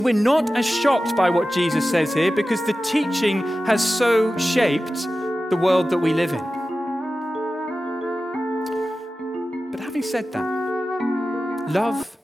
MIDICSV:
0, 0, Header, 1, 3, 480
1, 0, Start_track
1, 0, Tempo, 664452
1, 272, Time_signature, 4, 2, 24, 8
1, 8690, End_track
2, 0, Start_track
2, 0, Title_t, "Duduk"
2, 0, Program_c, 0, 69
2, 286, Note_on_c, 0, 69, 82
2, 528, Note_on_c, 0, 70, 86
2, 539, Note_off_c, 0, 69, 0
2, 1000, Note_off_c, 0, 70, 0
2, 1005, Note_on_c, 0, 72, 88
2, 1433, Note_on_c, 0, 63, 58
2, 1444, Note_off_c, 0, 72, 0
2, 1476, Note_on_c, 0, 73, 86
2, 1487, Note_off_c, 0, 63, 0
2, 1717, Note_on_c, 0, 70, 86
2, 1728, Note_off_c, 0, 73, 0
2, 1955, Note_on_c, 0, 69, 83
2, 1966, Note_off_c, 0, 70, 0
2, 2177, Note_off_c, 0, 69, 0
2, 2181, Note_on_c, 0, 70, 84
2, 2374, Note_on_c, 0, 69, 58
2, 2385, Note_off_c, 0, 70, 0
2, 2423, Note_on_c, 0, 66, 84
2, 2434, Note_off_c, 0, 69, 0
2, 2910, Note_on_c, 0, 65, 69
2, 2921, Note_off_c, 0, 66, 0
2, 3619, Note_off_c, 0, 65, 0
2, 3623, Note_on_c, 0, 66, 76
2, 4105, Note_on_c, 0, 65, 78
2, 4116, Note_off_c, 0, 66, 0
2, 4593, Note_on_c, 0, 61, 68
2, 4603, Note_off_c, 0, 65, 0
2, 4830, Note_off_c, 0, 61, 0
2, 4837, Note_on_c, 0, 61, 66
2, 5078, Note_on_c, 0, 63, 75
2, 5089, Note_off_c, 0, 61, 0
2, 5558, Note_on_c, 0, 65, 86
2, 5569, Note_off_c, 0, 63, 0
2, 5786, Note_off_c, 0, 65, 0
2, 5790, Note_on_c, 0, 65, 79
2, 6034, Note_on_c, 0, 69, 86
2, 6045, Note_off_c, 0, 65, 0
2, 6512, Note_off_c, 0, 69, 0
2, 7461, Note_on_c, 0, 66, 98
2, 7946, Note_on_c, 0, 65, 93
2, 7956, Note_off_c, 0, 66, 0
2, 8436, Note_on_c, 0, 61, 79
2, 8447, Note_off_c, 0, 65, 0
2, 8668, Note_off_c, 0, 61, 0
2, 8690, End_track
3, 0, Start_track
3, 0, Title_t, "Marimba"
3, 0, Program_c, 1, 12
3, 0, Note_on_c, 1, 69, 60
3, 166, Note_off_c, 1, 69, 0
3, 272, Note_on_c, 1, 58, 83
3, 515, Note_on_c, 1, 65, 62
3, 639, Note_off_c, 1, 58, 0
3, 751, Note_on_c, 1, 58, 72
3, 753, Note_off_c, 1, 65, 0
3, 998, Note_on_c, 1, 70, 65
3, 1118, Note_off_c, 1, 58, 0
3, 1234, Note_off_c, 1, 70, 0
3, 1236, Note_on_c, 1, 61, 73
3, 1237, Note_on_c, 1, 58, 80
3, 1367, Note_off_c, 1, 61, 0
3, 1369, Note_on_c, 1, 70, 64
3, 1606, Note_off_c, 1, 70, 0
3, 1610, Note_on_c, 1, 61, 62
3, 1847, Note_off_c, 1, 61, 0
3, 1850, Note_on_c, 1, 70, 56
3, 1969, Note_off_c, 1, 58, 0
3, 2087, Note_off_c, 1, 70, 0
3, 2187, Note_on_c, 1, 54, 80
3, 2191, Note_on_c, 1, 61, 74
3, 2430, Note_off_c, 1, 61, 0
3, 2439, Note_on_c, 1, 66, 62
3, 2555, Note_off_c, 1, 54, 0
3, 2670, Note_on_c, 1, 54, 68
3, 2673, Note_on_c, 1, 58, 67
3, 2674, Note_off_c, 1, 66, 0
3, 2911, Note_off_c, 1, 58, 0
3, 2918, Note_on_c, 1, 70, 64
3, 3149, Note_off_c, 1, 54, 0
3, 3153, Note_off_c, 1, 70, 0
3, 3153, Note_on_c, 1, 53, 80
3, 3157, Note_on_c, 1, 60, 74
3, 3287, Note_off_c, 1, 60, 0
3, 3293, Note_on_c, 1, 69, 63
3, 3528, Note_off_c, 1, 69, 0
3, 3530, Note_on_c, 1, 60, 60
3, 3766, Note_off_c, 1, 60, 0
3, 3769, Note_on_c, 1, 69, 61
3, 3886, Note_off_c, 1, 53, 0
3, 4006, Note_off_c, 1, 69, 0
3, 4109, Note_on_c, 1, 60, 79
3, 4349, Note_off_c, 1, 60, 0
3, 4349, Note_on_c, 1, 69, 64
3, 4589, Note_off_c, 1, 69, 0
3, 4721, Note_on_c, 1, 60, 60
3, 4828, Note_off_c, 1, 60, 0
3, 4833, Note_on_c, 1, 65, 59
3, 4965, Note_off_c, 1, 65, 0
3, 4966, Note_on_c, 1, 60, 61
3, 5204, Note_off_c, 1, 60, 0
3, 5309, Note_on_c, 1, 69, 66
3, 5547, Note_on_c, 1, 60, 60
3, 5549, Note_off_c, 1, 69, 0
3, 5788, Note_off_c, 1, 60, 0
3, 5788, Note_on_c, 1, 69, 59
3, 6026, Note_on_c, 1, 60, 80
3, 6028, Note_off_c, 1, 69, 0
3, 6267, Note_off_c, 1, 60, 0
3, 6268, Note_on_c, 1, 69, 63
3, 6508, Note_off_c, 1, 69, 0
3, 6642, Note_on_c, 1, 60, 57
3, 6748, Note_off_c, 1, 60, 0
3, 6750, Note_on_c, 1, 65, 62
3, 6883, Note_off_c, 1, 65, 0
3, 6886, Note_on_c, 1, 60, 63
3, 7125, Note_off_c, 1, 60, 0
3, 7235, Note_on_c, 1, 69, 65
3, 7468, Note_on_c, 1, 60, 63
3, 7472, Note_off_c, 1, 69, 0
3, 7709, Note_off_c, 1, 60, 0
3, 7711, Note_on_c, 1, 69, 64
3, 7946, Note_on_c, 1, 58, 87
3, 7950, Note_off_c, 1, 69, 0
3, 7950, Note_on_c, 1, 61, 79
3, 8189, Note_on_c, 1, 70, 58
3, 8190, Note_off_c, 1, 61, 0
3, 8430, Note_off_c, 1, 70, 0
3, 8565, Note_on_c, 1, 61, 66
3, 8671, Note_off_c, 1, 61, 0
3, 8683, Note_off_c, 1, 58, 0
3, 8690, End_track
0, 0, End_of_file